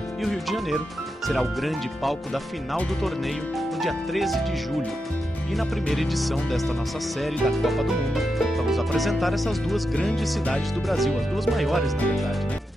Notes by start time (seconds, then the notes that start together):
Already playing: A2 F3 A3 C4 F4
0.24 F3 A3 C4 F4
0.48 F4 C6
0.52 A3 C4
0.72 F3 A3 D6
0.77 C4 F4
0.98 C4 F4 E6
1.02 A3
1.22 A2 F3 F6
1.26 A1 A3 C4 F4
1.74 F3 A5
1.78 A3 C4 F4
2.26 F3 A3 C4 F4
2.79 C2 C3 E3 G3 C4 E4
3.30 E3 G3 C4 E4
3.54 G5
3.80 E3 G3 C4 E4 A5
4.21 G5
4.32 C2 C3 E3 G3 C4 E4 E5
4.84 E3 G3 C4 E4
5.10 E2 G3 C4 E4
5.35 D2 E3 G3 C4 E4
5.60 C2 G3 C4 E4
5.86 C2 C3 E3 G3 C4 E4
6.37 E3 G3 C4 E4
6.63 G3 C4 E4
6.85 E3 G3 C4 E4
7.12 G3 C4 E4
7.37 A1 A2 E3 B3 C4 E4 G4
7.64 F4 A4
7.89 E3 B3 C4 E4 B4
8.15 B3 C4 E4 A4 C5
8.39 E3 B3 C4 E4 A4
8.43 E2
8.66 E4 G4
8.92 A1 A2 E3 C4 E4
9.43 E3 B3 C4 E4
9.94 D2 E3 B3 C4 E4
10.45 G1 G3 B3 D4 A4
10.95 G3 B3 D4 G4 A4
11.47 D2 G3 B3 D4 A4
11.73 B3 D4 G4 A4 B4
11.99 G1 G3 B3 D4 G4 A4
12.49 G3 B3 D4 A4